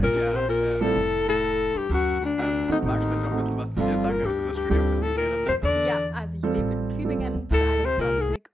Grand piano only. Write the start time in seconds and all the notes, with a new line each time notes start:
0.81 G3 C4 F4 A4
2.68 A3 C4 D#4 F#4
3.31 A3 C4 D#4 F#4
3.77 G3 C4 F4 A4
4.69 G3 C4 F4 A4
6.43 G3 C4 F4 A4
7.04 G3 C4 F4 A4